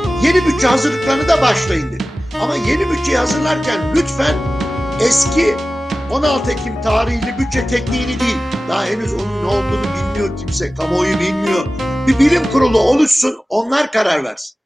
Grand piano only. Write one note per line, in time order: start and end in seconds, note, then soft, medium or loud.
0.03 0.96 A3 medium
0.03 0.97 C4 medium
0.03 0.97 D#4 medium
0.03 0.97 F4 medium
1.00 1.26 A3 medium
1.00 1.26 C4 medium
1.00 1.27 D#4 medium
1.00 1.27 F4 medium
3.28 4.22 G#3 medium
3.28 4.22 C4 medium
3.28 4.23 C#4 medium
3.28 4.23 D#4 medium
4.27 4.60 D3 medium
4.27 4.59 G3 medium
4.27 4.59 B3 medium
4.27 4.60 F#4 medium
4.60 5.01 D3 medium
4.60 5.01 G3 medium
4.60 5.01 B3 medium
4.60 5.02 F#4 medium
5.25 5.73 F#3 medium
5.25 5.74 A#3 medium
5.25 5.74 C#4 medium
5.25 5.74 F4 medium
6.23 7.16 A#3 medium
6.23 7.16 C#4 medium
6.23 7.16 F#4 medium
6.23 7.17 G#4 loud
6.23 6.54 D#5 medium
6.57 6.75 F#5 medium
6.76 6.88 D#5 medium
6.90 7.20 F5 medium
7.22 7.40 F#5 medium
7.42 7.54 G#5 medium
7.54 7.87 F#3 medium
7.54 7.87 A#3 medium
7.54 7.88 C#4 medium
7.54 7.88 F4 medium
7.54 7.85 A#5 medium
7.88 8.12 G#3 medium
7.88 8.13 A#3 medium
7.88 8.13 D#4 medium
7.88 8.13 F4 medium
10.15 10.55 A3 medium
10.15 10.56 C4 medium
10.15 10.56 D#4 medium
10.15 10.56 F4 medium
11.45 11.93 A3 medium
11.45 11.93 C4 medium
11.45 11.94 D#4 medium
11.45 11.94 F4 medium
12.43 12.68 A3 medium
12.43 12.68 C4 medium
12.43 12.69 D#4 medium
12.43 12.69 F4 medium